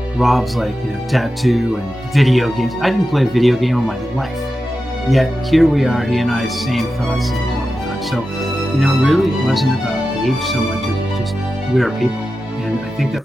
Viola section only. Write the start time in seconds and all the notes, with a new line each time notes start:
Already playing: B3 G4
0.17 G3 G4
0.67 G3 E4
0.92 A3
1.18 B3 D4
1.70 C#4
2.22 C#4 E4
2.48 A#3
2.75 F#3 F#4
3.26 C#4
3.75 F#3 D4
4.25 B3
4.76 A3
5.02 G3
5.27 F#3 D4
5.78 A3 D4
5.90 F#3 A3
6.03 A3 D4
6.15 F#3 A3
6.27 A3 D4
6.39 F#3 A3
6.52 A3 D4
6.64 F#3 A3
6.76 D3 D4
6.89 F#3 B3
7.02 D3 D4
7.15 F#3 B3
7.27 D3 D4
7.41 F#3 B3
7.53 D3 D4
7.66 F#3 B3
7.78 E3 D4
7.91 G3 B3
8.04 E3 D4
8.17 G3 B3
8.29 E3 D4
8.42 G3 B3
8.54 E3 D4
8.66 G3 B3
8.79 G3 C#4
8.92 A3 E4
9.04 G3 C#4
9.17 A3 E4
9.29 G3 C#4
9.42 A3 E4
9.54 G3 C#4
9.67 A3 E4
9.79 A3 D4
10.31 A3 D4
10.82 B3 D4
11.34 B3 D4
11.88 A3 C#4
12.43 C#4
12.70 B3
12.98 A3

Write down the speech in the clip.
Rob's like, you know, tattoo and video games. I didn't play a video game in my life. Yet here we are, he and I, same thoughts, same going on. So, you know, really it wasn't about age so much as it's just we are people. And I think that